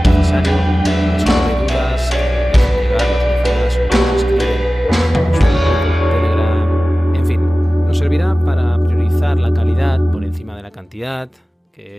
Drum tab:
CC |------------------------|x-----------------------|
RD |x-x-x-x-x-x-x-x-x-x-x---|------------------------|
SD |------o-----o-----o---o-|------------------------|
FT |-----------------------o|------------------------|
BD |o-----------o-----------|o-----------------------|